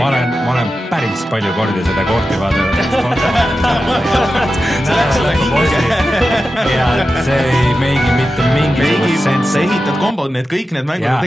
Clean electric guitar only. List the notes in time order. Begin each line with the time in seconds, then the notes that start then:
Already playing: E5
0.12 F#5
0.55 E5
0.99 E5
1.42 B4
1.86 B4
2.07 E5
2.51 D5
3.17 C#5
3.39 B4
4.04 G4
4.48 A4
4.91 B4
5.35 B4
5.56 C#5
6.00 D5
6.21 E5
6.65 E5
7.08 A4
7.51 B4
7.96 F#5
8.39 E5
8.83 D5
9.27 D5
9.69 B4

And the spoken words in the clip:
ma olen, ma olen päris palju kordi seda kohti vaadanud, See läks sulle hinge. ja see ei meigi mitte mingisugust sensi sa ehitad kombod, need kõik need mängud Jaa, on